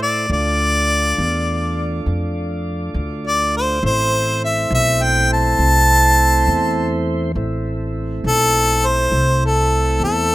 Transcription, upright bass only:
0.00 0.27 A2 medium
0.30 1.15 D2 medium
1.18 2.04 E2 medium
2.06 2.92 F2 medium
2.94 3.80 D2 medium
3.83 4.68 A1 medium
4.70 5.56 B1 medium
5.59 6.44 C2 medium
6.47 7.33 E2 medium
7.35 8.21 A1 medium
8.24 9.09 B1 medium
9.12 9.97 C2 medium
10.00 10.35 E2 medium

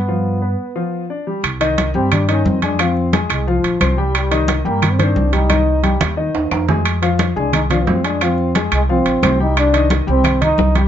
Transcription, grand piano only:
0.08 0.36 F3 medium
0.08 0.36 F4 medium
0.42 0.70 B3 medium
0.42 0.70 B4 medium
0.76 1.04 F3 medium
0.76 1.04 F4 medium
1.10 1.24 D4 medium
1.10 1.24 D5 medium
1.27 1.41 G3 medium
1.27 1.41 G4 medium
1.61 1.89 D#3 medium
1.61 1.89 D#4 medium
1.61 1.89 D#5 medium
1.95 2.23 G3 medium
1.95 2.23 G4 medium
1.95 2.23 G5 medium
2.28 2.56 D#3 medium
2.28 2.57 D#4 medium
2.28 2.57 D#5 medium
2.63 2.77 G#3 medium
2.63 2.77 G#4 medium
2.63 2.77 G#5 medium
2.79 3.07 F3 medium
2.79 3.08 F4 medium
2.79 3.08 F5 medium
3.13 3.41 G#3 medium
3.13 3.41 G#4 medium
3.13 3.41 G#5 medium
3.47 3.75 F3 medium
3.47 3.75 F4 medium
3.47 3.75 F5 medium
3.81 3.95 C4 medium
3.81 3.95 C5 medium
3.81 3.95 C6 medium
3.97 4.25 G3 medium
3.97 4.26 G4 medium
3.97 4.26 G5 medium
4.31 4.59 D#3 medium
4.31 4.59 D#4 medium
4.31 4.60 D#5 medium
4.65 4.93 G3 medium
4.65 4.93 G4 medium
4.65 4.93 G5 medium
4.99 5.27 D#3 medium
4.99 5.27 C4 medium
4.99 5.28 C5 medium
5.32 5.47 G3 medium
5.32 5.47 G4 medium
5.32 5.47 G5 medium
5.49 5.77 D#3 medium
5.49 5.78 D#4 medium
5.49 5.78 D#5 medium
5.83 6.11 G3 medium
5.83 6.12 G4 medium
5.83 6.12 G5 medium
6.17 6.45 D#3 medium
6.17 6.46 D#4 medium
6.17 6.46 D#5 medium
6.52 6.66 A#3 medium
6.52 6.66 A#4 medium
6.52 6.66 A#5 medium
6.69 6.97 G#3 medium
6.69 6.97 G#4 medium
6.69 6.97 G#5 medium
7.02 7.30 F3 medium
7.02 7.31 F4 medium
7.02 7.31 F5 medium
7.36 7.64 G#3 medium
7.36 7.64 G#4 medium
7.36 7.64 G#5 medium
7.70 7.98 F3 medium
7.70 7.98 F4 medium
7.70 7.99 F5 medium
8.04 8.18 G#3 medium
8.04 8.18 G#4 medium
8.04 8.19 G#5 medium
8.22 8.49 F3 medium
8.22 8.50 F4 medium
8.22 8.50 F5 medium
8.55 8.83 G#3 medium
8.55 8.83 G#4 medium
8.55 8.84 G#5 medium
8.89 9.17 F3 medium
8.89 9.17 F4 medium
8.89 9.17 F5 medium
9.23 9.37 C4 medium
9.23 9.37 C5 medium
9.23 9.37 C6 medium
9.40 9.68 G3 medium
9.40 9.68 G4 medium
9.40 9.68 G5 medium
9.73 10.01 D#3 medium
9.73 10.01 D#4 medium
9.73 10.02 D#5 medium
10.07 10.35 G3 medium
10.07 10.35 G4 medium
10.07 10.35 G5 medium
10.41 10.69 D#3 medium
10.41 10.69 D#4 medium
10.41 10.69 D#5 medium
10.75 10.87 G3 medium
10.75 10.87 G4 medium
10.75 10.87 G5 medium

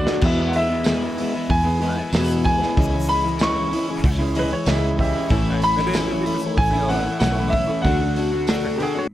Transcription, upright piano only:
0.00 0.23 D5 loud
0.25 0.55 E5 medium
4.39 4.52 B4 medium
4.53 4.67 C#5 medium
4.68 4.98 E5 medium
5.00 5.44 G4 medium
5.00 5.46 E5 medium
8.78 8.81 G4 medium
8.82 8.96 G#4 medium
8.98 9.08 C#5 medium

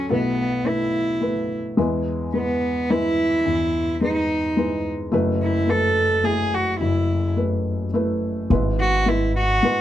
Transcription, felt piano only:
0.00 0.12 D2 soft
0.00 0.12 D3 medium
0.00 0.12 F#3 medium
0.00 0.12 D4 medium
0.00 0.12 F#4 medium
0.00 0.12 A4 medium
0.09 1.74 B1 medium
0.09 1.74 B2 medium
0.09 0.58 A3 medium
0.09 0.58 E4 medium
0.09 0.58 B4 medium
0.65 1.13 A3 medium
0.65 1.13 E4 soft
0.65 1.14 B4 medium
1.21 1.78 A3 medium
1.21 1.76 E4 soft
1.21 1.77 B4 medium
1.77 3.42 E2 medium
1.77 3.42 E3 medium
1.77 2.26 G#3 medium
1.77 2.26 E4 medium
1.77 2.27 B4 medium
2.34 2.82 G#3 soft
2.34 2.83 E4 soft
2.34 2.83 B4 medium
2.90 3.86 G#3 medium
2.90 3.86 E4 medium
2.90 3.86 B4 medium
3.46 5.09 E2 soft
3.46 5.09 E3 medium
4.01 4.49 G#3 medium
4.01 4.50 G#4 medium
4.01 4.50 B4 medium
4.57 5.13 G#3 medium
4.57 5.11 E4 medium
4.57 5.12 B4 medium
5.12 6.76 F#1 medium
5.12 6.76 F#2 medium
5.12 5.60 A3 medium
5.12 5.60 E4 medium
5.12 5.61 B4 medium
5.67 6.16 A3 medium
5.67 6.16 E4 soft
5.67 6.16 B4 medium
6.24 7.20 A3 medium
6.24 7.20 E4 medium
6.24 7.21 G#4 medium
6.81 8.46 F#1 medium
6.81 8.46 F#2 medium
7.36 7.85 A3 medium
7.36 7.85 E4 soft
7.36 7.85 B4 medium
7.94 8.50 A3 medium
7.94 8.49 E4 medium
7.94 8.51 B4 medium
8.50 9.80 G#1 medium
8.50 9.80 G#2 medium
8.50 8.98 G#3 medium
8.50 8.98 E4 medium
8.50 8.99 B4 medium
9.06 9.54 G#3 medium
9.06 9.55 E4 soft
9.06 9.55 B4 medium
9.63 9.80 G#3 medium
9.63 9.80 E4 soft
9.63 9.80 B4 medium

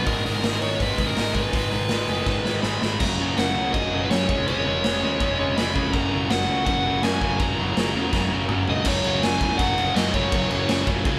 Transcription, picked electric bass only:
0.06 0.20 G#1 medium
0.26 0.40 G#1 medium
0.44 0.57 G#1 medium
0.62 0.76 G#1 medium
0.80 0.94 G#1 medium
0.98 1.12 G#1 medium
1.18 1.45 G#1 medium
1.53 1.67 G#1 medium
1.72 1.86 G#1 medium
1.90 2.04 G#1 medium
2.08 2.22 F#1 medium
2.26 2.40 G#1 medium
2.44 2.58 G#1 medium
2.63 2.77 G#1 medium
2.82 2.96 G#1 medium
3.01 3.18 F#1 medium
3.19 3.36 F#1 medium
3.36 3.54 F#1 medium
3.55 3.73 C#2 medium
3.74 4.09 F#1 medium
4.12 4.30 F#2 medium
4.29 4.46 F1 medium
4.48 4.65 F1 medium
4.66 4.83 F1 medium
4.85 5.02 F1 medium
5.03 5.20 D#2 medium
5.21 5.55 F1 medium
5.58 5.75 F1 medium
5.76 5.93 F1 medium
5.93 6.11 F#1 medium
6.11 6.29 F#1 medium
6.30 6.48 F#1 loud
6.48 6.65 C#2 medium
6.66 7.01 F#1 medium
7.03 7.20 F#2 medium
7.21 7.39 F#1 medium
7.40 7.57 F#1 medium
7.57 7.75 F#1 medium
7.76 7.94 F#1 medium
7.95 8.12 E2 medium
8.13 8.48 F#1 medium
8.50 8.67 F#1 medium
8.68 8.85 F#1 medium
8.86 9.00 F#1 medium
9.05 9.19 F#1 medium
9.23 9.37 F#1 loud
9.41 9.55 E2 loud
9.59 9.88 F#1 medium
9.95 10.10 F#2 medium
10.14 10.28 F#1 medium
10.32 10.47 F#1 loud
10.51 10.65 F#1 medium
10.69 10.83 F#1 medium
10.87 11.01 F#1 loud
11.05 11.18 C#2 loud

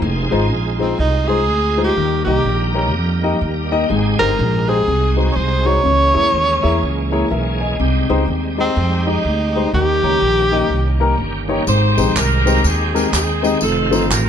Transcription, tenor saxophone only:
0.81 0.98 C4 medium
1.00 1.29 D#4 medium
1.28 1.84 G#4 loud
1.84 2.22 G4 medium
2.24 2.70 G4 medium
4.19 4.70 A#4 loud
4.69 5.17 G#4 loud
5.32 5.68 C5 loud
5.32 5.37 C#5 medium
5.66 7.12 C#5 loud
8.60 9.10 C4 medium
9.08 9.74 D#4 medium
9.75 11.16 G4 loud

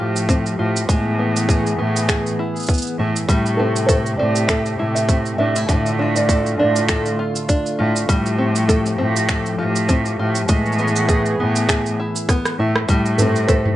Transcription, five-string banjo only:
0.00 0.89 G3 medium
0.00 0.28 C4 medium
0.00 0.58 F4 medium
0.00 0.95 A4 medium
0.29 0.96 C4 medium
0.59 0.96 F4 medium
0.89 3.29 G#3 medium
1.19 1.77 B3 medium
1.49 2.08 G#4 medium
1.79 2.68 B3 medium
2.09 3.36 G#4 medium
2.39 2.99 E4 medium
2.69 2.99 B3 medium
2.99 4.39 E4 medium
3.29 5.69 G3 medium
3.59 4.18 C4 medium
3.89 4.49 A4 medium
4.19 5.08 C4 medium
4.50 5.90 A4 medium
4.79 5.39 E4 medium
5.10 5.76 C4 medium
5.40 5.56 D4 medium
5.56 5.76 E4 soft
5.69 8.08 D3 medium
5.99 6.58 D4 medium
6.30 6.89 A4 medium
6.59 6.88 D4 medium
6.89 7.48 A4 medium
7.19 7.79 F4 medium
7.49 8.15 D4 medium
7.79 9.19 F4 medium
8.09 10.49 G3 medium
8.38 8.97 C4 medium
8.68 9.28 A4 medium
8.98 9.88 C4 medium
9.29 10.56 A4 medium
9.58 10.18 F4 medium
9.89 10.56 C4 medium
10.19 10.56 F4 medium
10.49 12.89 G#3 medium
10.79 11.39 B3 medium
11.09 11.68 G#4 medium
11.40 12.29 B3 medium
11.69 12.96 G#4 medium
12.00 12.60 E4 medium
12.30 12.59 B3 medium
12.60 13.75 E4 medium
12.90 13.75 G3 medium
13.20 13.75 C4 medium
13.49 13.75 A4 medium

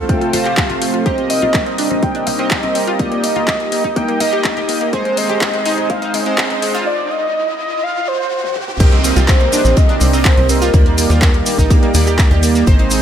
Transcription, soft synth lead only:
0.00 0.11 F5 loud
0.09 0.35 G5 loud
0.33 0.82 F5 loud
1.06 1.17 C5 medium
1.30 1.75 D#5 medium
1.78 2.04 D#5 loud
2.03 2.28 G5 loud
2.27 2.75 D#5 loud
3.00 3.22 D5 medium
3.24 3.69 D#5 medium
3.72 3.98 D#5 loud
3.96 4.22 G5 loud
4.20 4.69 D#5 loud
4.93 5.19 C5 medium
5.17 5.65 D#5 loud
5.66 5.91 D#5 loud
5.90 6.16 F5 loud
6.14 6.62 D#5 loud
6.87 7.12 D5 loud
7.11 7.58 D#5 loud
7.59 7.85 D#5 loud
7.83 8.09 F5 loud
8.08 8.56 C5 loud
9.29 9.79 C5 loud
9.77 10.03 D#5 loud
10.01 10.27 D5 loud
10.25 10.51 C5 loud
10.49 12.43 A#4 loud

